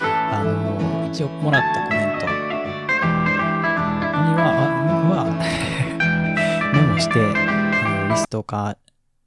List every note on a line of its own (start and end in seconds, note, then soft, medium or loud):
0.04 0.28 A2 medium
0.04 0.29 E3 medium
0.04 0.29 A3 medium
0.04 0.29 C#4 medium
0.04 0.27 E4 medium
0.04 0.41 A4 loud
0.28 0.41 A3 soft
0.28 0.42 C#4 soft
0.28 0.42 E4 medium
0.41 0.66 E3 medium
0.41 0.66 A3 medium
0.41 0.65 C#4 medium
0.41 0.63 E4 medium
0.65 0.79 A3 medium
0.65 0.79 C#4 medium
0.65 0.79 E4 medium
0.79 1.03 A2 medium
0.79 1.03 E3 medium
0.79 1.03 A3 medium
0.79 1.02 C#4 medium
0.79 1.00 E4 loud
1.02 1.15 A3 soft
1.02 1.17 C#4 medium
1.02 1.16 E4 medium
1.16 1.40 E3 medium
1.16 1.40 A3 medium
1.16 1.40 C#4 medium
1.16 1.39 E4 medium
1.40 1.53 A3 medium
1.40 1.54 C#4 medium
1.40 1.54 E4 medium
1.53 1.78 D3 medium
1.53 1.78 A3 medium
1.53 1.78 D4 medium
1.53 1.76 F#4 medium
1.53 1.90 A5 loud
1.77 1.90 A3 soft
1.77 1.91 D4 soft
1.77 1.91 F#4 medium
1.90 2.15 D3 medium
1.90 2.15 A3 medium
1.90 2.15 D4 medium
1.90 2.13 F#4 medium
1.90 2.14 E5 medium
2.14 2.27 A3 soft
2.14 2.28 D4 medium
2.14 2.28 F#4 medium
2.14 2.27 D#5 medium
2.27 2.52 D3 medium
2.27 2.52 A3 medium
2.27 2.52 D4 medium
2.27 2.50 F#4 medium
2.27 2.50 D5 medium
2.50 2.65 D4 medium
2.50 2.65 F#4 soft
2.50 2.65 E5 loud
2.55 2.64 A3 soft
2.64 2.89 D3 medium
2.64 2.89 A3 medium
2.64 2.89 D4 medium
2.64 2.87 F#4 medium
2.64 2.88 D5 medium
2.88 3.03 A3 soft
2.88 3.02 D4 soft
2.88 3.02 F#4 medium
2.88 3.02 C5 loud
3.01 3.26 E2 medium
3.01 3.26 B2 medium
3.01 3.26 E3 medium
3.01 3.26 G#3 medium
3.01 3.25 D4 medium
3.01 3.24 E4 medium
3.01 3.26 G4 medium
3.25 3.37 E3 soft
3.25 3.38 G#3 soft
3.25 3.40 D4 medium
3.25 3.39 E4 soft
3.25 3.39 C5 medium
3.38 3.63 E3 medium
3.38 3.63 G#3 medium
3.38 3.62 D4 medium
3.38 3.61 E4 medium
3.38 3.63 G4 medium
3.62 3.76 E3 soft
3.62 3.76 G#3 soft
3.62 3.77 D4 soft
3.62 3.76 E4 medium
3.62 3.77 E4 medium
3.76 4.01 E2 medium
3.76 4.01 B2 medium
3.76 4.01 E3 medium
3.76 4.01 G#3 medium
3.76 4.02 D4 medium
3.76 4.00 D4 medium
3.76 3.99 E4 medium
4.00 4.12 E3 soft
4.00 4.13 G#3 soft
4.00 4.14 D4 soft
4.00 4.14 E4 medium
4.00 4.13 E4 medium
4.13 4.37 E3 medium
4.13 4.38 G#3 medium
4.13 4.37 D4 medium
4.13 4.38 D4 medium
4.13 4.36 E4 medium
4.37 4.50 E3 soft
4.37 4.52 G#3 soft
4.37 4.52 D4 medium
4.37 4.51 E4 medium
4.37 5.42 E4 loud
4.51 4.75 A2 medium
4.51 4.75 E3 medium
4.51 4.76 A3 medium
4.51 4.74 C#4 medium
4.51 4.73 E4 medium
4.74 4.87 A3 soft
4.74 4.88 C#4 soft
4.74 4.88 E4 medium
4.87 5.12 E3 medium
4.87 5.12 A3 medium
4.87 5.12 C#4 medium
4.87 5.11 E4 medium
5.12 5.25 A3 soft
5.12 5.25 C#4 soft
5.12 5.25 E4 medium
5.25 5.49 A2 medium
5.25 5.49 E3 medium
5.25 5.50 A3 medium
5.25 5.49 C#4 medium
5.25 5.47 E4 medium
5.49 5.62 A3 medium
5.49 5.63 C#4 medium
5.49 5.62 E4 medium
5.62 5.86 E3 medium
5.62 5.87 A3 medium
5.62 5.87 C#4 medium
5.62 5.85 E4 medium
5.86 6.01 A3 soft
5.86 6.01 C#4 medium
5.86 6.00 E4 medium
6.00 6.24 E2 medium
6.00 6.24 B2 medium
6.00 6.24 E3 medium
6.00 6.25 G#3 medium
6.00 6.23 D4 medium
6.00 6.22 E4 medium
6.00 6.36 G5 loud
6.24 6.35 E3 soft
6.24 6.36 G#3 soft
6.24 6.37 D4 soft
6.24 6.37 E4 medium
6.36 6.61 E3 medium
6.36 6.61 G#3 medium
6.36 6.60 D4 medium
6.36 6.59 E4 medium
6.36 6.60 E5 loud
6.60 6.74 E3 soft
6.60 6.74 G#3 soft
6.60 6.74 D4 soft
6.60 6.74 E4 medium
6.60 6.73 D5 medium
6.74 6.98 E2 medium
6.74 6.98 B2 medium
6.74 6.99 E3 medium
6.74 6.98 G#3 medium
6.74 6.98 D4 medium
6.74 6.96 E4 medium
6.74 6.97 D5 medium
6.97 7.10 E3 soft
6.97 7.12 G#3 soft
6.97 7.12 D4 soft
6.97 7.11 E4 medium
6.97 7.10 E5 medium
7.11 7.35 E3 medium
7.11 7.36 G#3 medium
7.11 7.35 D4 medium
7.11 7.34 E4 medium
7.11 7.34 D5 medium
7.35 7.48 E3 soft
7.35 7.49 G#3 medium
7.35 7.49 D4 medium
7.35 7.49 E4 medium
7.35 7.48 C5 medium
7.48 7.73 E2 medium
7.48 7.73 B2 medium
7.48 7.73 E3 medium
7.48 7.73 G#3 medium
7.48 7.72 D4 medium
7.48 7.71 E4 medium
7.48 7.72 G4 loud
7.72 7.85 E3 soft
7.72 7.86 G#3 soft
7.72 7.86 D4 medium
7.72 7.86 E4 soft
7.72 7.86 C5 medium
7.85 8.10 E3 medium
7.85 8.10 G#3 medium
7.85 8.09 D4 medium
7.85 8.08 E4 medium
7.85 8.09 G4 medium
8.10 8.23 E3 soft
8.10 8.23 G#3 soft
8.10 8.24 D4 medium
8.10 8.23 E4 medium
8.10 8.24 E4 medium